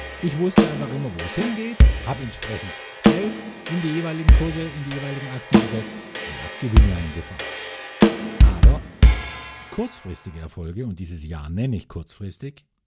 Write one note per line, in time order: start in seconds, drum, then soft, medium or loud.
0.56 snare loud
0.56 crash medium
1.19 crash medium
1.40 snare soft
1.80 kick loud
1.80 crash medium
2.42 crash medium
3.04 snare loud
3.04 crash medium
3.66 crash medium
4.29 kick loud
4.29 crash medium
4.91 crash medium
5.53 snare loud
5.53 crash medium
6.15 crash medium
6.77 kick loud
6.77 crash medium
7.39 crash medium
8.01 snare loud
8.01 crash medium
8.41 kick medium
8.63 kick medium
9.02 kick loud
9.02 crash medium